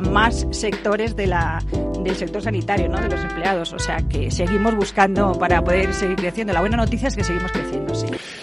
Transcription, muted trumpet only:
X:1
M:4/4
L:1/16
Q:"Swing 16ths" 1/4=88
K:Ddor
V:1 name="Muted trumpet"
z16 | z F G2 z2 B z3 A2 z4 | z F G2 z2 B z3 A3 z3 |]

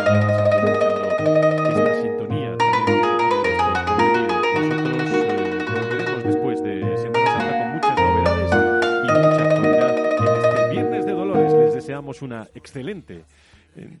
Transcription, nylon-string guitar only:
X:1
M:4/4
L:1/8
Q:"Swing" 1/4=106
K:Ebm
V:1 name="Nylon-string guitar"
A,,2 [B,CA]2 E,2 [B,CA]2 | B,,2 [B,=DF]2 F,,2 [B,DF]2 | E,2 [B,EG]2 B,,2 [B,EG]2 | B,,2 [B,=Df]2 F,,2 [B,DF]2 |
E,2 [B,EG]2 B,,2 [B,EG]2 | [E,B,EBeg] z6 z |]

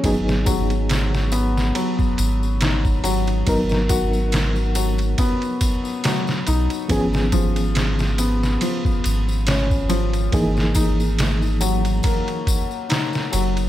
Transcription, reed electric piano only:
X:1
M:4/4
L:1/8
Q:"Swing 16ths" 1/4=70
K:G#m
V:1 name="Reed electric piano"
[F,B,DG]8 | [F,B,DA]8 | [^E,B,CG]8 | [E,A,DG]4- [E,A,DG] z3 |]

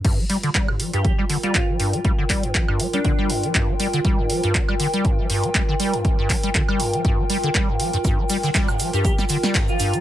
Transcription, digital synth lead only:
X:1
M:4/4
L:1/16
Q:"Swing 16ths" 1/4=120
K:Gm
V:1 name="Digital synth lead"
z6 z G G z2 F F z3 | z6 z D3 z6 | z16 | z16 |
z6 z G G z4 F3 |]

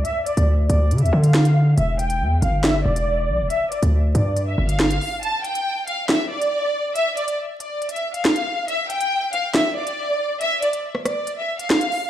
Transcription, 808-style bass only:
X:1
M:4/4
L:1/16
Q:1/4=139
K:Gmix
V:1 name="808-style bass" clef=bass
z3 D,,3 D,,2 D, D,, D,6 | E,,,4 E,,2 G,,,4 E,,,4 B,,, E,,, | z3 D,,3 G,,4 G,,,4 z2 | z16 |
z16 | z16 | z16 |]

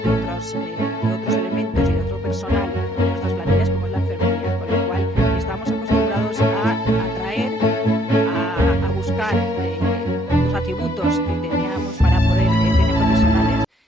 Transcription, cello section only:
X:1
M:7/8
L:1/8
Q:1/4=123
K:A
V:1 name="Cello section" clef=bass
A,, z A,, A,, A,, A,, A,, | F,, z F,, F,, F,, F,, F,, | F,, z F,, F,, F,, F,, F,, | A,, z A,, A,, A,, A,, A,, |
A,, z A,, A,, A,, A,, A,, | F,, z F,, F,, F,, F,, F,, | E,, z E,, E,, E,, E,, E,, | A,,6- A,, |]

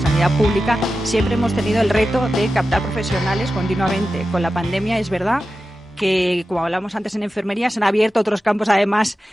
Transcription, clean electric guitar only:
X:1
M:4/4
L:1/8
Q:1/4=78
K:Am
V:1 name="Clean electric guitar" clef=bass
D, A,,2 G,,2 C,2 D, | C,2 F,2 C,2 D,2 | F, C,2 A,, A,,4 |]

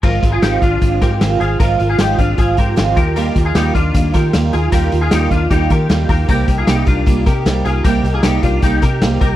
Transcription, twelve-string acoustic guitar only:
X:1
M:4/4
L:1/8
Q:1/4=154
K:Ablyd
V:1 name="Twelve-string acoustic guitar"
[A,,E,F,A,CF] [F,A,CF] [A,,E,F,A,CF] [F,A,CF] [F,A,CF] [F,A,CF] [A,,E,F,A,CF] [F,A,CF] | [A,,E,F,A,CF] [F,A,CF] [A,,E,F,A,CF] [F,A,CF] [F,A,CF] [F,A,CF] [A,,E,F,A,CF] [B,EF] | [E,G,B,EF] [B,EF] [E,G,B,EF] [B,EF] [G,B,EF] [B,EF] [E,G,B,EF] [B,EF] | [E,G,B,EF] [B,EF] [E,G,B,EF] [B,EF] [G,B,EF] [B,EF] [E,G,B,EF] [B,EF] |
[C,G,B,EG] [B,EG] [C,G,B,EG] [B,EG] [G,B,EG] [B,EG] [C,G,B,EG] [B,EG] | [C,G,B,EG] [B,EG] [C,G,B,EG] [B,EG] [G,B,EG] [B,EG] [C,G,B,EG] [B,EG] |]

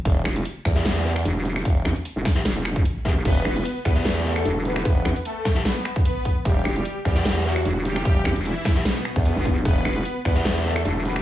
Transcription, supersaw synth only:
X:1
M:4/4
L:1/16
Q:"Swing 16ths" 1/4=150
K:Em
V:1 name="Supersaw synth"
z16 | z16 | [B,B]6 [B,B]3 z [A,A]3 z [B,B]2- | [B,B]4 [A,A]3 z [B,B]3 z [B,B]3 z |
[G,G]6 [G,G]3 z [F,F]3 z [G,G]2- | [G,G]4 [E,E]3 z [B,,B,]3 z [B,,B,]3 z | [B,B]6 [B,B]3 z [A,A]3 z [B,B]2 |]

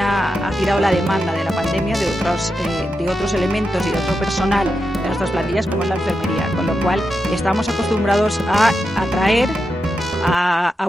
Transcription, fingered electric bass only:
X:1
M:4/4
L:1/8
Q:1/4=209
K:E
V:1 name="Fingered electric bass" clef=bass
G,,,3 C,,2 ^E,, F,,2- | F,,3 C,,3 A,,,2- | A,,,3 =D,,2 G,,, =G,,,2- | =G,,,3 B,,,3 F,,,2- |
F,,,3 B,,,3 E,,2- | E,,3 F,,3 B,,,2- | B,,,3 E,,2 D,, E,,2- | E,,3 F,,3 B,,,2- |
B,,,3 E,,2 D,, E,,2 |]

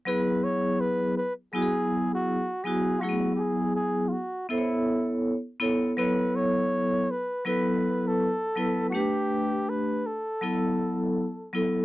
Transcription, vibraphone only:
X:1
M:4/4
L:1/8
Q:"Swing 16ths" 1/4=81
K:F#dor
V:1 name="Vibraphone"
[F,B,EG]3 z [F,B,EFG]2 z [F,B,EF] | [F,A,B,EG]3 z [B,EA=c^c]2 z [B,EAc] | [F,B,EAc]3 z [F,B,EAB]2 z [F,B,EAB] | [A,=D=GB]3 z [F,B,EA]2 z [F,B,EA] |]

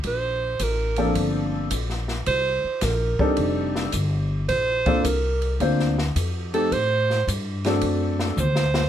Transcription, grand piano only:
X:1
M:4/4
L:1/8
Q:"Swing" 1/4=108
K:Bb
V:1 name="Grand piano"
z3 [F,B,CDA]3 z2 | z3 [G,CDEA]3 z2 | z [B,CDFA] z2 [B,CDFc] z2 [A,CEGA] | z3 [A,CD_GA]3 z2 |]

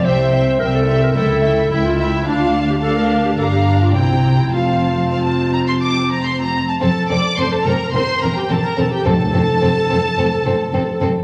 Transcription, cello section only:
X:1
M:4/4
L:1/8
Q:1/4=108
K:F
V:1 name="Cello section" clef=bass
C,,2 C,,2 ^C,,2 C,,2 | D,,4 G,,2 C,2 | F,,6- F,, z | F,, F,, F,, F,, E,, E,, E,, E,, |
F,, F,, F,, F,, F,, F,, F,, F,, |]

